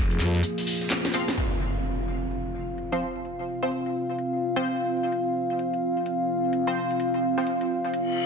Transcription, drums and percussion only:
0.11 closed hi-hat medium
0.11 closed hi-hat soft
0.20 clap medium
0.20 closed hi-hat medium
0.20 open hi-hat loud
0.34 snare medium
0.34 closed hi-hat soft
0.43 closed hi-hat medium
0.58 snare soft
0.58 open hi-hat medium
0.67 open hi-hat medium
0.67 open hi-hat loud
0.81 snare soft
0.81 closed hi-hat soft
0.90 snare medium
0.90 snare loud
0.90 clap loud
0.90 closed hi-hat medium
1.05 snare medium
1.05 snare loud
1.05 closed hi-hat medium
1.05 closed hi-hat soft
1.13 snare loud
1.13 closed hi-hat medium
1.13 open hi-hat loud
1.28 snare medium
1.28 snare loud
1.28 closed hi-hat medium
1.75 closed hi-hat soft
1.84 closed hi-hat medium
1.99 closed hi-hat soft
2.22 closed hi-hat soft
2.31 closed hi-hat medium
2.78 closed hi-hat medium
3.16 closed hi-hat soft
3.25 closed hi-hat medium
3.63 closed hi-hat soft
3.72 closed hi-hat medium
3.86 closed hi-hat soft
4.10 closed hi-hat soft
4.19 closed hi-hat medium
4.65 closed hi-hat medium
5.03 closed hi-hat soft
5.12 closed hi-hat medium
5.50 closed hi-hat soft
5.59 closed hi-hat medium
5.74 closed hi-hat soft
5.97 closed hi-hat soft
6.06 closed hi-hat medium
6.53 closed hi-hat medium
6.91 closed hi-hat soft
7.00 closed hi-hat medium
7.14 closed hi-hat soft
7.38 closed hi-hat soft
7.47 closed hi-hat medium
7.61 closed hi-hat soft
7.84 closed hi-hat soft
7.94 closed hi-hat medium

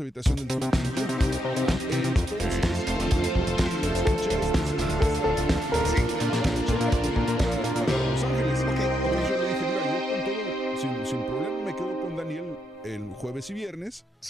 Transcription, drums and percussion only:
0.26 kick loud
0.26 closed hi-hat medium
0.37 closed hi-hat medium
0.50 closed hi-hat medium
0.62 closed hi-hat medium
0.73 kick loud
0.73 snare loud
0.73 closed hi-hat medium
0.84 closed hi-hat medium
0.97 closed hi-hat medium
1.09 closed hi-hat soft
1.21 kick loud
1.21 closed hi-hat medium
1.32 closed hi-hat medium
1.56 closed hi-hat medium
1.68 kick loud
1.68 snare loud
1.68 closed hi-hat medium
1.80 closed hi-hat medium
1.92 closed hi-hat medium
2.04 closed hi-hat medium
2.16 kick loud
2.16 closed hi-hat medium
2.27 closed hi-hat medium
2.40 closed hi-hat medium
2.52 closed hi-hat soft
2.63 kick loud
2.63 snare loud
2.63 closed hi-hat medium
2.75 closed hi-hat soft
2.87 closed hi-hat medium
3.00 closed hi-hat soft
3.11 kick loud
3.11 closed hi-hat medium
3.24 closed hi-hat medium
3.35 kick medium
3.47 closed hi-hat soft
3.58 kick loud
3.58 snare loud
3.58 closed hi-hat medium
3.71 closed hi-hat medium
3.83 closed hi-hat medium
3.95 closed hi-hat soft
4.07 kick loud
4.07 closed hi-hat medium
4.18 closed hi-hat medium
4.30 closed hi-hat medium
4.42 closed hi-hat medium
4.54 kick loud
4.54 snare loud
4.54 closed hi-hat loud
4.66 closed hi-hat medium
4.79 closed hi-hat medium
4.90 closed hi-hat soft
5.02 kick loud
5.02 closed hi-hat medium
5.15 closed hi-hat medium
5.37 closed hi-hat medium
5.49 kick loud
5.49 snare loud
5.49 closed hi-hat medium
5.62 closed hi-hat soft
5.74 closed hi-hat medium
5.85 closed hi-hat medium
5.97 kick loud
5.97 closed hi-hat medium
6.09 closed hi-hat medium
6.20 closed hi-hat medium
6.33 snare soft
6.33 closed hi-hat soft
6.44 kick loud
6.44 snare loud
6.44 closed hi-hat medium
6.56 closed hi-hat medium
6.68 kick medium
6.68 closed hi-hat medium
6.81 closed hi-hat medium
6.92 kick loud
6.92 closed hi-hat medium
7.04 closed hi-hat medium
7.16 kick medium
7.28 closed hi-hat medium
7.39 kick loud
7.39 snare loud
7.39 closed hi-hat medium
7.52 closed hi-hat medium
7.64 closed hi-hat medium
7.76 closed hi-hat medium
7.88 snare loud
7.88 crash medium

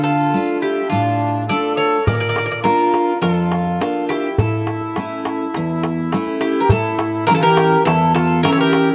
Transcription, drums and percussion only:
2.07 darbuka dum medium
2.36 darbuka tek medium
2.65 darbuka tek medium
2.94 darbuka tek medium
3.22 darbuka tek medium
3.51 darbuka tek medium
3.66 darbuka tek soft
3.81 darbuka tek medium
4.10 darbuka tek medium
4.39 darbuka dum medium
4.53 darbuka tek soft
4.67 darbuka tek medium
4.81 darbuka tek soft
4.96 darbuka tek medium
5.25 darbuka tek medium
5.54 darbuka tek medium
5.83 darbuka tek medium
5.98 darbuka tek soft
6.12 darbuka tek medium
6.27 darbuka tek soft
6.41 darbuka tek medium
6.69 darbuka dum medium
6.99 darbuka tek medium
7.28 darbuka tek medium
7.57 darbuka tek medium
7.72 darbuka tek soft
7.87 darbuka tek medium
8.01 darbuka tek soft
8.16 darbuka tek medium
8.45 darbuka tek medium
8.73 darbuka tek medium

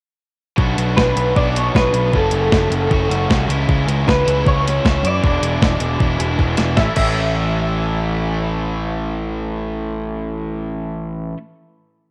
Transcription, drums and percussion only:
0.58 kick loud
0.78 closed hi-hat medium
0.97 kick loud
0.97 snare loud
1.17 closed hi-hat medium
1.36 kick loud
1.56 closed hi-hat medium
1.75 kick loud
1.75 snare loud
1.94 closed hi-hat medium
2.13 kick loud
2.31 closed hi-hat medium
2.52 kick loud
2.52 snare loud
2.72 closed hi-hat medium
2.91 kick loud
3.11 snare soft
3.11 closed hi-hat medium
3.30 kick loud
3.30 snare loud
3.50 closed hi-hat medium
3.69 kick loud
3.88 closed hi-hat medium
4.08 kick loud
4.08 snare loud
4.28 closed hi-hat medium
4.47 kick loud
4.68 snare soft
4.68 closed hi-hat medium
4.85 kick loud
4.85 snare loud
5.05 closed hi-hat medium
5.24 kick loud
5.43 closed hi-hat loud
5.62 kick loud
5.62 snare loud
5.80 closed hi-hat medium
6.00 kick loud
6.20 closed hi-hat medium
6.39 kick loud
6.57 snare medium
6.57 closed hi-hat medium
6.77 kick loud
6.77 snare medium
6.96 kick loud
6.96 crash medium

